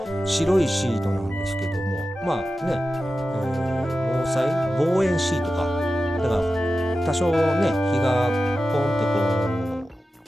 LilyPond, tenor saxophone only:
\new Staff \with { instrumentName = "Tenor saxophone" } { \time 6/8 \key c \major \tempo 4. = 48 g4. r4 f'8 | e'8 d'8 c'8 e'4. | d'4. a4 f'8 | e'8 d'8 b8 d'4 c'8 | }